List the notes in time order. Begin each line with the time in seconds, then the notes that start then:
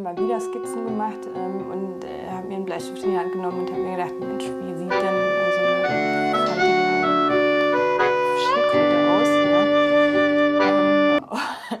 0.17 D2 F#4
0.63 C4
0.87 D2 F#4
1.35 C4
1.60 D2
2.07 F#4
2.31 D2
2.78 C4
3.03 D2 F#4
3.50 C4
3.74 D2 F#4
4.22 C4
4.46 D2
4.91 F#4 G4 B4 D5
5.16 D2
5.64 C4
5.86 D2 D3 A3 D4 F#5
5.91 F#4
6.34 B3 E5
6.46 D4
6.59 D2 F#4 F#5
7.05 D4 E5
7.29 D2 F#4 D5
7.75 D4 B4
7.99 D2 F#4 G#4 B4
8.46 D5
8.70 G2 D3 B3 D4 D5
8.74 G4
9.19 D4
9.43 G2 G4
9.90 D4
10.13 G2 G4
10.60 D4 G4 B4 D5
10.85 G2